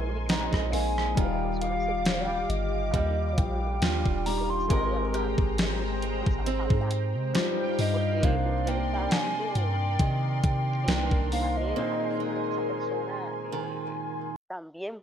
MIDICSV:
0, 0, Header, 1, 8, 480
1, 0, Start_track
1, 0, Key_signature, -3, "major"
1, 0, Tempo, 882353
1, 638, Time_signature, 4, 2, 24, 8
1, 7812, End_track
2, 0, Start_track
2, 0, Title_t, "Soft synth lead"
2, 0, Program_c, 0, 80
2, 160, Note_on_c, 0, 82, 90
2, 237, Note_off_c, 0, 82, 0
2, 401, Note_on_c, 0, 80, 99
2, 637, Note_on_c, 0, 79, 100
2, 645, Note_off_c, 0, 80, 0
2, 875, Note_off_c, 0, 79, 0
2, 878, Note_on_c, 0, 77, 108
2, 1357, Note_on_c, 0, 75, 104
2, 1365, Note_off_c, 0, 77, 0
2, 1838, Note_on_c, 0, 79, 111
2, 1847, Note_off_c, 0, 75, 0
2, 2318, Note_on_c, 0, 82, 108
2, 2326, Note_off_c, 0, 79, 0
2, 2447, Note_on_c, 0, 84, 111
2, 2456, Note_off_c, 0, 82, 0
2, 2927, Note_off_c, 0, 84, 0
2, 4005, Note_on_c, 0, 72, 97
2, 4225, Note_off_c, 0, 72, 0
2, 4246, Note_on_c, 0, 75, 98
2, 4485, Note_on_c, 0, 77, 115
2, 4493, Note_off_c, 0, 75, 0
2, 4725, Note_on_c, 0, 79, 107
2, 4733, Note_off_c, 0, 77, 0
2, 4961, Note_off_c, 0, 79, 0
2, 4964, Note_on_c, 0, 80, 110
2, 5202, Note_on_c, 0, 79, 124
2, 5210, Note_off_c, 0, 80, 0
2, 5679, Note_off_c, 0, 79, 0
2, 5682, Note_on_c, 0, 79, 119
2, 6138, Note_off_c, 0, 79, 0
2, 6162, Note_on_c, 0, 77, 94
2, 6293, Note_on_c, 0, 75, 93
2, 6301, Note_off_c, 0, 77, 0
2, 6770, Note_off_c, 0, 75, 0
2, 7812, End_track
3, 0, Start_track
3, 0, Title_t, "Analog synth pad"
3, 0, Program_c, 1, 89
3, 0, Note_on_c, 1, 70, 81
3, 0, Note_on_c, 1, 80, 74
3, 0, Note_on_c, 1, 84, 90
3, 616, Note_off_c, 1, 70, 0
3, 616, Note_off_c, 1, 84, 0
3, 617, Note_off_c, 1, 80, 0
3, 635, Note_on_c, 1, 86, 94
3, 636, Note_on_c, 1, 77, 77
3, 637, Note_on_c, 1, 67, 84
3, 2537, Note_off_c, 1, 77, 0
3, 2537, Note_off_c, 1, 86, 0
3, 2538, Note_off_c, 1, 67, 0
3, 2553, Note_on_c, 1, 79, 75
3, 2554, Note_on_c, 1, 72, 76
3, 2555, Note_on_c, 1, 56, 87
3, 2555, Note_on_c, 1, 82, 87
3, 3981, Note_off_c, 1, 72, 0
3, 3981, Note_off_c, 1, 79, 0
3, 3982, Note_off_c, 1, 56, 0
3, 3982, Note_off_c, 1, 82, 0
3, 3996, Note_on_c, 1, 67, 75
3, 3996, Note_on_c, 1, 79, 84
3, 3997, Note_on_c, 1, 77, 71
3, 4472, Note_off_c, 1, 67, 0
3, 4472, Note_off_c, 1, 77, 0
3, 4472, Note_off_c, 1, 79, 0
3, 4477, Note_on_c, 1, 70, 83
3, 4478, Note_on_c, 1, 74, 80
3, 4478, Note_on_c, 1, 84, 96
3, 6379, Note_off_c, 1, 74, 0
3, 6399, Note_on_c, 1, 80, 75
3, 7812, Note_off_c, 1, 70, 0
3, 7812, Note_off_c, 1, 80, 0
3, 7812, Note_off_c, 1, 84, 0
3, 7812, End_track
4, 0, Start_track
4, 0, Title_t, "Synth pluck"
4, 0, Program_c, 2, 84
4, 0, Note_on_c, 2, 72, 81
4, 393, Note_on_c, 2, 77, 75
4, 492, Note_off_c, 2, 72, 0
4, 854, Note_off_c, 2, 77, 0
4, 2798, Note_on_c, 2, 70, 65
4, 4002, Note_on_c, 2, 65, 72
4, 4216, Note_off_c, 2, 70, 0
4, 4698, Note_off_c, 2, 65, 0
4, 7812, End_track
5, 0, Start_track
5, 0, Title_t, "Grand piano"
5, 0, Program_c, 3, 0
5, 0, Control_c, 3, 64, 127
5, 0, Note_on_c, 3, 58, 67
5, 0, Note_on_c, 3, 63, 64
5, 0, Note_on_c, 3, 68, 61
5, 0, Note_on_c, 3, 72, 74
5, 369, Note_off_c, 3, 58, 0
5, 374, Note_off_c, 3, 63, 0
5, 379, Note_off_c, 3, 68, 0
5, 384, Note_off_c, 3, 72, 0
5, 393, Note_on_c, 3, 58, 48
5, 397, Note_on_c, 3, 63, 46
5, 403, Note_on_c, 3, 68, 44
5, 408, Note_on_c, 3, 75, 53
5, 625, Note_on_c, 3, 55, 70
5, 627, Note_off_c, 3, 63, 0
5, 635, Note_off_c, 3, 58, 0
5, 635, Note_on_c, 3, 63, 60
5, 640, Note_off_c, 3, 68, 0
5, 643, Note_off_c, 3, 75, 0
5, 644, Control_c, 3, 64, 0
5, 645, Note_on_c, 3, 65, 61
5, 655, Note_on_c, 3, 77, 76
5, 737, Control_c, 3, 64, 127
5, 2290, Note_off_c, 3, 55, 0
5, 2295, Note_off_c, 3, 63, 0
5, 2300, Note_off_c, 3, 65, 0
5, 2305, Note_off_c, 3, 77, 0
5, 2313, Note_on_c, 3, 55, 50
5, 2318, Note_on_c, 3, 63, 46
5, 2322, Note_on_c, 3, 65, 46
5, 2328, Note_on_c, 3, 67, 57
5, 2544, Note_on_c, 3, 56, 66
5, 2554, Note_on_c, 3, 60, 63
5, 2555, Note_off_c, 3, 55, 0
5, 2557, Note_off_c, 3, 67, 0
5, 2558, Note_off_c, 3, 63, 0
5, 2560, Note_off_c, 3, 65, 0
5, 2565, Control_c, 3, 64, 0
5, 2565, Note_on_c, 3, 67, 63
5, 2574, Note_on_c, 3, 70, 75
5, 2651, Control_c, 3, 64, 127
5, 3969, Note_off_c, 3, 56, 0
5, 3974, Note_off_c, 3, 60, 0
5, 3980, Note_off_c, 3, 67, 0
5, 3984, Note_off_c, 3, 70, 0
5, 3991, Note_on_c, 3, 55, 73
5, 3996, Note_on_c, 3, 63, 66
5, 4001, Note_on_c, 3, 65, 67
5, 4005, Control_c, 3, 64, 0
5, 4006, Note_on_c, 3, 67, 78
5, 4111, Control_c, 3, 64, 127
5, 4464, Note_on_c, 3, 58, 69
5, 4474, Note_off_c, 3, 55, 0
5, 4474, Note_on_c, 3, 62, 65
5, 4476, Note_off_c, 3, 63, 0
5, 4479, Note_off_c, 3, 65, 0
5, 4482, Note_off_c, 3, 67, 0
5, 4484, Control_c, 3, 64, 0
5, 4485, Note_on_c, 3, 63, 61
5, 4495, Note_on_c, 3, 72, 78
5, 4588, Control_c, 3, 64, 127
5, 6129, Note_off_c, 3, 58, 0
5, 6134, Note_off_c, 3, 62, 0
5, 6139, Note_off_c, 3, 63, 0
5, 6144, Note_off_c, 3, 72, 0
5, 6152, Note_on_c, 3, 58, 50
5, 6156, Note_on_c, 3, 62, 45
5, 6162, Note_on_c, 3, 63, 46
5, 6166, Note_on_c, 3, 72, 54
5, 6377, Note_off_c, 3, 58, 0
5, 6385, Note_on_c, 3, 58, 70
5, 6386, Note_off_c, 3, 62, 0
5, 6394, Note_on_c, 3, 62, 51
5, 6400, Note_off_c, 3, 63, 0
5, 6402, Note_off_c, 3, 72, 0
5, 6405, Note_on_c, 3, 68, 62
5, 6406, Control_c, 3, 64, 0
5, 6415, Note_on_c, 3, 72, 78
5, 6430, Note_on_c, 3, 63, 63
5, 6434, Note_off_c, 3, 62, 0
5, 6486, Control_c, 3, 64, 127
5, 7810, Note_off_c, 3, 58, 0
5, 7812, Note_off_c, 3, 63, 0
5, 7812, Note_off_c, 3, 68, 0
5, 7812, Note_off_c, 3, 72, 0
5, 7812, End_track
6, 0, Start_track
6, 0, Title_t, "Steel-string acoustic guitar"
6, 0, Program_c, 4, 25
6, 0, Note_on_c, 4, 46, 87
6, 0, Note_on_c, 4, 56, 69
6, 0, Note_on_c, 4, 60, 67
6, 0, Note_on_c, 4, 63, 72
6, 151, Note_off_c, 4, 56, 0
6, 154, Note_off_c, 4, 60, 0
6, 157, Note_on_c, 4, 56, 63
6, 160, Note_on_c, 4, 60, 63
6, 162, Note_off_c, 4, 63, 0
6, 164, Note_on_c, 4, 63, 65
6, 638, Note_off_c, 4, 46, 0
6, 639, Note_off_c, 4, 63, 0
6, 639, Note_on_c, 4, 51, 81
6, 641, Note_on_c, 4, 65, 70
6, 689, Note_off_c, 4, 56, 0
6, 691, Note_off_c, 4, 60, 0
6, 1600, Note_on_c, 4, 55, 74
6, 2076, Note_off_c, 4, 55, 0
6, 2079, Note_on_c, 4, 55, 63
6, 2080, Note_off_c, 4, 65, 0
6, 2083, Note_on_c, 4, 62, 65
6, 2086, Note_on_c, 4, 65, 70
6, 2556, Note_off_c, 4, 55, 0
6, 2558, Note_off_c, 4, 51, 0
6, 2558, Note_on_c, 4, 56, 85
6, 2560, Note_on_c, 4, 70, 68
6, 2612, Note_off_c, 4, 62, 0
6, 2614, Note_off_c, 4, 65, 0
6, 2798, Note_on_c, 4, 67, 65
6, 3517, Note_on_c, 4, 60, 74
6, 3997, Note_on_c, 4, 43, 83
6, 4049, Note_off_c, 4, 60, 0
6, 4050, Note_off_c, 4, 56, 0
6, 4051, Note_off_c, 4, 70, 0
6, 4479, Note_on_c, 4, 48, 84
6, 4480, Note_off_c, 4, 67, 0
6, 4482, Note_on_c, 4, 62, 76
6, 4529, Note_off_c, 4, 43, 0
6, 4720, Note_on_c, 4, 58, 71
6, 5438, Note_on_c, 4, 51, 76
6, 5916, Note_off_c, 4, 51, 0
6, 5917, Note_off_c, 4, 62, 0
6, 5918, Note_on_c, 4, 51, 63
6, 5919, Note_off_c, 4, 58, 0
6, 5921, Note_on_c, 4, 58, 60
6, 5924, Note_on_c, 4, 62, 68
6, 6395, Note_off_c, 4, 48, 0
6, 6398, Note_off_c, 4, 62, 0
6, 6398, Note_on_c, 4, 46, 86
6, 6400, Note_on_c, 4, 60, 71
6, 6635, Note_off_c, 4, 58, 0
6, 6637, Note_on_c, 4, 56, 66
6, 7355, Note_off_c, 4, 51, 0
6, 7357, Note_on_c, 4, 51, 74
6, 7812, Note_off_c, 4, 46, 0
6, 7812, Note_off_c, 4, 51, 0
6, 7812, Note_off_c, 4, 56, 0
6, 7812, Note_off_c, 4, 60, 0
6, 7812, End_track
7, 0, Start_track
7, 0, Title_t, "808-style bass"
7, 0, Program_c, 5, 38
7, 0, Note_on_c, 5, 34, 100
7, 268, Note_off_c, 5, 34, 0
7, 287, Note_on_c, 5, 34, 97
7, 393, Note_off_c, 5, 34, 0
7, 396, Note_on_c, 5, 34, 110
7, 627, Note_off_c, 5, 34, 0
7, 638, Note_on_c, 5, 27, 102
7, 1336, Note_off_c, 5, 27, 0
7, 1357, Note_on_c, 5, 31, 101
7, 1588, Note_off_c, 5, 31, 0
7, 1598, Note_on_c, 5, 39, 111
7, 1828, Note_off_c, 5, 39, 0
7, 1838, Note_on_c, 5, 34, 108
7, 2068, Note_off_c, 5, 34, 0
7, 2077, Note_on_c, 5, 39, 114
7, 2202, Note_off_c, 5, 39, 0
7, 2206, Note_on_c, 5, 27, 99
7, 2543, Note_off_c, 5, 27, 0
7, 2557, Note_on_c, 5, 32, 107
7, 2912, Note_off_c, 5, 32, 0
7, 2927, Note_on_c, 5, 32, 98
7, 3388, Note_off_c, 5, 32, 0
7, 3409, Note_on_c, 5, 32, 103
7, 3638, Note_off_c, 5, 32, 0
7, 3647, Note_on_c, 5, 44, 102
7, 3886, Note_on_c, 5, 48, 99
7, 3895, Note_off_c, 5, 44, 0
7, 3992, Note_off_c, 5, 48, 0
7, 4237, Note_on_c, 5, 43, 102
7, 4468, Note_off_c, 5, 43, 0
7, 4477, Note_on_c, 5, 36, 108
7, 4938, Note_off_c, 5, 36, 0
7, 5197, Note_on_c, 5, 43, 103
7, 5428, Note_off_c, 5, 43, 0
7, 5437, Note_on_c, 5, 48, 104
7, 5668, Note_off_c, 5, 48, 0
7, 5678, Note_on_c, 5, 48, 107
7, 5908, Note_off_c, 5, 48, 0
7, 5917, Note_on_c, 5, 36, 106
7, 6042, Note_off_c, 5, 36, 0
7, 6046, Note_on_c, 5, 36, 101
7, 6383, Note_off_c, 5, 36, 0
7, 7812, End_track
8, 0, Start_track
8, 0, Title_t, "Drums"
8, 158, Note_on_c, 9, 42, 69
8, 162, Note_on_c, 9, 38, 112
8, 213, Note_off_c, 9, 42, 0
8, 216, Note_off_c, 9, 38, 0
8, 287, Note_on_c, 9, 36, 87
8, 294, Note_on_c, 9, 37, 97
8, 341, Note_off_c, 9, 36, 0
8, 348, Note_off_c, 9, 37, 0
8, 398, Note_on_c, 9, 46, 67
8, 453, Note_off_c, 9, 46, 0
8, 533, Note_on_c, 9, 37, 75
8, 588, Note_off_c, 9, 37, 0
8, 638, Note_on_c, 9, 36, 109
8, 639, Note_on_c, 9, 42, 71
8, 693, Note_off_c, 9, 36, 0
8, 693, Note_off_c, 9, 42, 0
8, 878, Note_on_c, 9, 42, 67
8, 933, Note_off_c, 9, 42, 0
8, 1118, Note_on_c, 9, 42, 75
8, 1122, Note_on_c, 9, 38, 108
8, 1172, Note_off_c, 9, 42, 0
8, 1177, Note_off_c, 9, 38, 0
8, 1359, Note_on_c, 9, 42, 59
8, 1413, Note_off_c, 9, 42, 0
8, 1598, Note_on_c, 9, 36, 96
8, 1598, Note_on_c, 9, 42, 71
8, 1652, Note_off_c, 9, 36, 0
8, 1652, Note_off_c, 9, 42, 0
8, 1837, Note_on_c, 9, 42, 68
8, 1838, Note_on_c, 9, 36, 109
8, 1892, Note_off_c, 9, 42, 0
8, 1893, Note_off_c, 9, 36, 0
8, 2077, Note_on_c, 9, 42, 71
8, 2081, Note_on_c, 9, 38, 112
8, 2132, Note_off_c, 9, 42, 0
8, 2135, Note_off_c, 9, 38, 0
8, 2206, Note_on_c, 9, 36, 96
8, 2260, Note_off_c, 9, 36, 0
8, 2318, Note_on_c, 9, 46, 75
8, 2373, Note_off_c, 9, 46, 0
8, 2558, Note_on_c, 9, 36, 110
8, 2558, Note_on_c, 9, 42, 75
8, 2612, Note_off_c, 9, 36, 0
8, 2612, Note_off_c, 9, 42, 0
8, 2797, Note_on_c, 9, 42, 65
8, 2851, Note_off_c, 9, 42, 0
8, 2927, Note_on_c, 9, 36, 104
8, 2981, Note_off_c, 9, 36, 0
8, 3037, Note_on_c, 9, 42, 73
8, 3042, Note_on_c, 9, 38, 109
8, 3092, Note_off_c, 9, 42, 0
8, 3096, Note_off_c, 9, 38, 0
8, 3277, Note_on_c, 9, 42, 62
8, 3332, Note_off_c, 9, 42, 0
8, 3408, Note_on_c, 9, 36, 97
8, 3462, Note_off_c, 9, 36, 0
8, 3516, Note_on_c, 9, 42, 73
8, 3571, Note_off_c, 9, 42, 0
8, 3646, Note_on_c, 9, 36, 100
8, 3701, Note_off_c, 9, 36, 0
8, 3757, Note_on_c, 9, 42, 66
8, 3812, Note_off_c, 9, 42, 0
8, 3996, Note_on_c, 9, 42, 75
8, 4000, Note_on_c, 9, 38, 112
8, 4051, Note_off_c, 9, 42, 0
8, 4054, Note_off_c, 9, 38, 0
8, 4236, Note_on_c, 9, 46, 71
8, 4290, Note_off_c, 9, 46, 0
8, 4478, Note_on_c, 9, 36, 109
8, 4478, Note_on_c, 9, 42, 69
8, 4532, Note_off_c, 9, 36, 0
8, 4532, Note_off_c, 9, 42, 0
8, 4718, Note_on_c, 9, 42, 66
8, 4772, Note_off_c, 9, 42, 0
8, 4956, Note_on_c, 9, 42, 73
8, 4961, Note_on_c, 9, 38, 109
8, 5011, Note_off_c, 9, 42, 0
8, 5016, Note_off_c, 9, 38, 0
8, 5197, Note_on_c, 9, 42, 60
8, 5251, Note_off_c, 9, 42, 0
8, 5437, Note_on_c, 9, 36, 94
8, 5437, Note_on_c, 9, 42, 73
8, 5491, Note_off_c, 9, 42, 0
8, 5492, Note_off_c, 9, 36, 0
8, 5677, Note_on_c, 9, 42, 65
8, 5678, Note_on_c, 9, 36, 108
8, 5731, Note_off_c, 9, 42, 0
8, 5732, Note_off_c, 9, 36, 0
8, 5918, Note_on_c, 9, 42, 73
8, 5921, Note_on_c, 9, 38, 107
8, 5972, Note_off_c, 9, 42, 0
8, 5976, Note_off_c, 9, 38, 0
8, 6046, Note_on_c, 9, 36, 90
8, 6100, Note_off_c, 9, 36, 0
8, 6158, Note_on_c, 9, 46, 70
8, 6213, Note_off_c, 9, 46, 0
8, 7812, End_track
0, 0, End_of_file